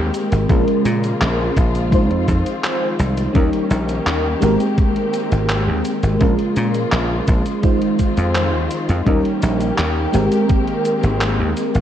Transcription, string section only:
0.00 0.45 D#3 medium
0.00 3.31 G#3 medium
0.00 0.46 A#3 medium
0.00 0.48 C4 medium
0.00 0.46 G4 medium
0.49 1.91 C#3 medium
0.49 3.32 F3 medium
0.49 1.91 A#3 medium
0.49 3.32 F4 medium
1.93 6.17 D#3 medium
1.93 3.34 C4 medium
3.35 4.41 G3 medium
3.35 6.18 A#3 medium
3.35 4.41 C#4 medium
3.35 6.18 G4 medium
4.42 9.02 G#3 medium
4.42 6.19 C4 medium
6.21 7.62 C#3 medium
6.21 9.04 F3 medium
6.21 7.62 A#3 medium
6.21 7.62 F4 medium
7.63 10.11 D#3 medium
7.63 9.05 C4 medium
7.63 9.05 F4 medium
9.07 10.13 G3 medium
9.07 11.81 A#3 medium
9.07 10.13 C#4 medium
9.07 11.81 G4 medium
10.14 11.81 D#3 medium
10.14 11.81 G#3 medium
10.14 11.81 C4 medium

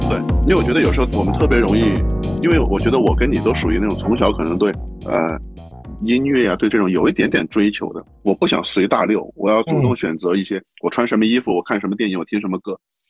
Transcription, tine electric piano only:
0.00 1.36 D#3 medium
0.00 1.36 A#3 medium
0.00 1.37 B3 medium
0.00 1.37 C#4 medium
0.00 1.37 F4 loud
1.39 1.78 D#3 medium
1.39 1.78 F#3 medium
1.39 1.78 G#3 medium
1.39 1.78 B3 medium
1.39 1.79 F#4 loud
1.81 3.58 D#3 medium
1.81 3.59 F#3 medium
1.81 3.59 G#3 medium
1.81 3.59 B3 medium
1.81 3.59 F#4 loud
3.62 4.00 E3 medium
3.62 4.01 F#3 medium
3.62 4.01 A#3 medium
3.62 4.01 C#4 medium
3.62 4.01 F#4 medium
4.03 5.54 E3 medium
4.03 5.55 F#3 medium
4.03 5.55 A#3 medium
4.03 5.55 C#4 medium
4.03 5.55 F#4 loud
5.84 6.23 E3 medium
5.84 6.23 G#3 medium
5.84 6.23 B3 medium
5.84 6.23 D#4 medium
5.84 6.23 F#4 loud
6.25 8.03 E3 medium
6.25 8.03 G#3 medium
6.25 8.03 B3 medium
6.25 8.04 D#4 medium
6.25 8.04 F#4 loud
8.06 8.45 D#3 medium
8.06 8.45 A#3 medium
8.06 8.45 B3 medium
8.06 8.46 C#4 medium
8.06 8.46 F4 medium
8.47 10.25 D#3 medium
8.47 10.25 A#3 medium
8.47 10.26 B3 medium
8.47 10.26 C#4 medium
8.47 10.26 F4 loud

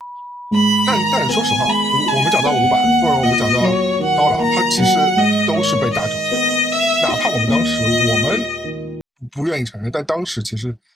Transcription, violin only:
0.54 0.94 B5 medium
0.93 1.30 A#5 medium
1.31 1.71 G#5 medium
1.70 2.10 B5 medium
2.08 2.48 G#5 medium
2.47 3.25 F#5 medium
3.23 3.66 D#5 medium
3.64 4.01 C#5 medium
4.03 4.37 F#5 medium
4.41 4.76 A#5 medium
4.80 5.20 F#5 medium
5.18 5.55 D#5 medium
5.56 5.91 C#5 medium
5.94 6.73 D#5 medium
6.72 7.11 E5 medium
7.10 7.48 D#5 medium
7.50 8.61 D#5 medium

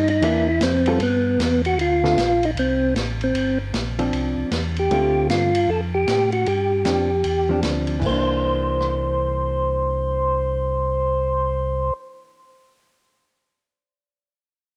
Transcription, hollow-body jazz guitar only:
0.22 0.45 E3 medium
0.22 0.46 A#3 medium
0.22 0.46 D4 medium
0.87 1.00 G3 medium
0.87 1.00 B3 medium
0.87 1.00 F4 medium
0.87 1.00 A4 medium
2.04 2.16 D3 medium
2.04 2.16 A3 medium
2.04 2.17 C4 medium
2.04 2.17 F4 medium
3.99 4.49 F3 medium
3.99 4.49 C4 medium
3.99 4.50 D4 medium
4.91 5.50 D3 medium
4.91 5.50 A3 medium
4.91 5.50 C4 medium
4.91 5.50 F4 medium
6.85 7.08 F3 medium
6.85 7.08 C4 medium
6.85 7.09 D4 medium
7.49 7.99 F3 medium
7.49 8.01 C4 medium
7.49 8.01 D4 medium
7.99 12.43 E3 medium
8.06 12.50 A#3 medium
8.11 12.55 D4 medium

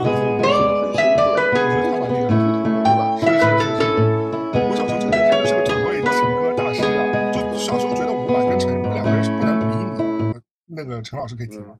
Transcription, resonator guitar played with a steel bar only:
0.43 0.98 D5 medium
0.98 1.17 E5 medium
1.18 1.36 D5 medium
1.37 1.55 B4 medium
1.55 2.10 G#4 medium
2.85 3.22 G5 medium
3.26 3.43 E5 medium
3.42 3.60 B4 medium
3.60 3.79 A4 medium
3.80 4.34 A4 loud
5.12 5.30 E5 medium
5.32 5.67 C#5 medium
5.69 6.04 G#4 medium
6.06 6.78 B4 medium
6.82 8.46 G#4 medium

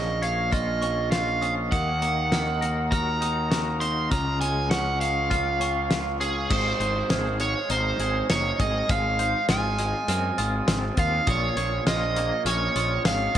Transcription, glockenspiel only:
0.00 0.52 C#6 medium
0.52 0.82 F6 medium
0.82 1.42 C#6 medium
1.41 1.71 D#6 medium
1.72 2.32 D#6 medium
2.33 2.91 F6 medium
2.92 3.22 F6 medium
3.22 3.80 D#6 medium
3.81 4.11 D#6 medium
4.11 4.71 F6 medium
4.71 5.31 C#6 medium
5.31 5.61 F6 medium
5.61 6.21 C#6 medium
6.20 6.49 D#6 medium
6.50 7.10 D#6 medium
7.10 7.69 F6 medium
7.70 8.00 F6 medium
8.00 8.59 D#6 medium
8.60 8.89 D#6 medium
8.90 9.49 F6 medium
9.50 10.09 D#6 medium
10.09 10.38 F6 medium
10.38 10.98 D#6 medium
10.97 11.27 F6 medium
11.27 11.87 D#6 medium
11.87 12.45 F6 medium
12.46 12.76 F6 medium
12.76 13.34 D#6 medium

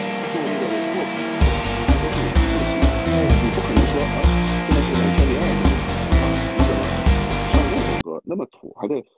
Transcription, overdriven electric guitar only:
0.00 0.22 G3 medium
0.00 0.22 A#3 medium
0.00 0.22 D4 medium
0.23 0.44 G3 medium
0.23 0.45 A#3 medium
0.23 0.45 D4 medium
0.46 0.68 G3 medium
0.46 0.68 A#3 medium
0.46 0.69 E4 medium
0.69 0.92 G3 medium
0.69 0.92 A#3 medium
0.69 0.93 E4 medium
0.93 1.16 G3 medium
0.93 1.16 A#3 medium
0.93 1.17 E4 medium
1.17 1.39 G3 medium
1.17 1.40 A#3 medium
1.17 1.40 E4 medium
1.40 1.63 G3 medium
1.40 1.64 A#3 medium
1.40 1.64 D4 medium
1.65 1.87 G3 medium
1.65 1.88 A#3 medium
1.65 1.88 D4 medium
1.88 2.10 G3 medium
1.88 2.10 A#3 medium
1.88 2.11 D4 medium
2.11 2.34 G3 medium
2.11 2.34 A#3 medium
2.11 2.34 D4 medium
2.35 2.57 E3 loud
2.35 2.58 C4 medium
2.35 2.58 E4 medium
2.58 2.81 E3 medium
2.58 2.81 C4 medium
2.58 2.82 E4 medium
2.82 3.04 E3 medium
2.82 3.04 C4 medium
2.82 3.05 E4 medium
3.05 3.28 E3 medium
3.05 3.28 C4 medium
3.05 3.28 E4 medium
3.29 3.51 G3 medium
3.29 3.51 A#3 medium
3.29 3.52 D4 loud
3.52 3.75 G3 medium
3.52 3.76 A#3 medium
3.52 3.76 D4 medium
3.76 3.98 G3 medium
3.76 3.99 A#3 medium
3.76 3.99 D4 medium
3.99 4.22 G3 medium
3.99 4.22 A#3 loud
3.99 4.22 D4 loud
4.23 4.46 F3 medium
4.23 4.46 A#3 medium
4.23 4.47 D4 loud
4.47 4.69 F3 medium
4.47 4.70 A#3 medium
4.47 4.71 D4 medium
4.70 4.93 F3 medium
4.70 4.93 A#3 medium
4.70 4.94 D4 medium
4.94 5.16 F3 medium
4.94 5.17 A#3 medium
4.94 5.17 D4 medium
5.18 5.40 G3 loud
5.18 5.40 A#3 medium
5.18 5.41 D4 loud
5.41 5.63 G3 medium
5.41 5.64 A#3 medium
5.41 5.64 D4 medium
5.64 5.87 G3 medium
5.64 5.87 A#3 medium
5.64 5.88 D4 medium
5.88 6.10 G3 medium
5.88 6.11 A#3 medium
5.88 6.11 D4 medium
6.11 6.34 E3 medium
6.11 6.35 C4 loud
6.11 6.35 E4 loud
6.35 6.58 E3 medium
6.35 6.58 C4 medium
6.35 6.59 E4 medium
6.59 6.82 E3 medium
6.59 6.83 C4 medium
6.59 6.83 E4 medium
6.83 7.05 E3 medium
6.83 7.05 C4 medium
6.83 7.06 E4 medium
7.07 7.29 G3 medium
7.07 7.29 A#3 medium
7.07 7.30 D4 loud
7.30 7.51 G3 medium
7.30 7.52 A#3 loud
7.30 7.53 D4 medium
7.52 7.75 G3 medium
7.52 7.75 A#3 medium
7.52 7.76 D4 medium
7.76 7.98 G3 medium
7.76 7.98 A#3 medium
7.76 7.99 D4 medium

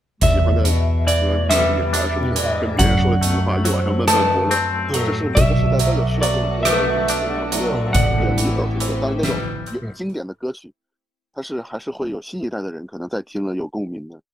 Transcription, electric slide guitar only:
0.23 1.04 E5 medium
1.07 1.49 D5 medium
1.50 2.78 E5 medium
2.79 4.04 F#5 medium
4.08 5.01 A5 medium
5.35 6.25 E5 medium
6.21 6.67 D5 medium
6.63 7.93 E5 medium
7.93 9.27 F#5 medium
9.24 10.17 E5 medium

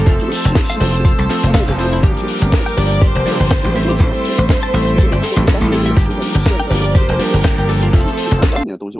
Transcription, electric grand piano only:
0.06 0.77 F3 medium
0.06 0.78 A3 medium
0.06 0.78 C4 medium
0.06 0.78 A4 medium
0.06 0.78 E5 medium
0.80 1.27 F3 medium
0.80 1.27 A3 medium
0.80 1.27 C4 medium
0.80 1.28 A4 medium
1.29 1.76 F3 medium
1.29 1.76 A3 medium
1.29 1.76 C4 medium
1.29 1.76 A4 loud
1.78 2.00 F3 medium
1.78 2.00 A3 medium
1.78 2.01 C4 medium
1.78 2.01 E4 medium
1.78 2.01 C5 medium
2.02 2.74 F3 medium
2.02 2.74 G3 medium
2.02 2.74 A#3 medium
2.02 2.75 D4 medium
2.02 2.75 G4 medium
2.77 3.24 F3 medium
2.77 3.24 G3 medium
2.77 3.24 A#3 medium
2.77 3.24 D4 medium
2.77 3.24 G4 medium
3.26 3.73 F3 medium
3.26 3.73 G3 medium
3.26 3.73 A#3 medium
3.26 3.73 D4 medium
3.26 3.73 G4 loud
3.75 3.97 G3 medium
3.75 3.97 A3 medium
3.75 3.97 C4 medium
3.75 3.97 E4 medium
3.75 3.98 C5 medium
3.99 4.71 G3 medium
3.99 4.71 A3 medium
3.99 4.71 C4 medium
3.99 4.71 E4 medium
3.99 4.72 A4 medium
4.74 5.21 G3 medium
4.74 5.21 A3 medium
4.74 5.21 C4 medium
4.74 5.21 E4 medium
4.74 5.21 A4 medium
5.37 5.45 G3 medium
5.37 5.45 A3 medium
5.37 5.45 C4 medium
5.37 5.45 E4 medium
5.37 5.45 A4 medium
5.47 5.94 G3 medium
5.47 5.94 A3 medium
5.47 5.94 C4 medium
5.47 5.94 E4 medium
5.47 5.94 A4 loud
5.96 6.67 F3 medium
5.96 6.68 G3 medium
5.96 6.68 A#3 medium
5.96 6.68 D4 medium
5.96 6.68 G4 medium
6.70 7.17 F3 medium
6.70 7.18 G3 medium
6.70 7.18 A#3 medium
6.70 7.18 D4 medium
6.70 7.18 G4 medium
7.19 7.66 F3 medium
7.19 7.66 G3 medium
7.19 7.66 A#3 medium
7.19 7.66 D4 medium
7.19 7.66 G4 loud
7.68 7.90 F3 medium
7.68 7.91 G3 medium
7.68 7.91 A#3 medium
7.68 7.91 D4 medium
7.68 7.91 A4 medium
7.93 8.64 F3 medium
7.93 8.64 A3 medium
7.93 8.64 C4 medium
7.93 8.64 A4 medium
7.93 8.64 E5 medium

